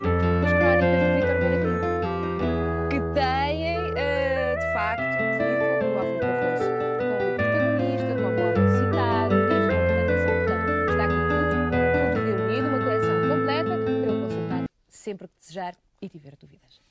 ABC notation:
X:1
M:6/8
L:1/16
Q:3/8=49
K:Am
V:1 name="Clarinet"
A2 d2 c2 B2 A2 G2 | ^G4- G z A B c d e f | e2 d2 c2 B2 A2 B2 | d2 c2 B2 A2 G2 A2 |
c2 B2 A2 ^G4 B2 | A8- A2 z2 |]
V:2 name="Nylon-string guitar"
F,, F, D F F, D F,, F, _E F F, E | [E,,B,E]12 | C, A, E A A, E B,, D G D B, G | A,, C F C A, F G,, B, E B, G, E |
F,, A, D A A, D E,, B, D B, B,, D | A,, A, C A, E, C2 A, C A, E, C |]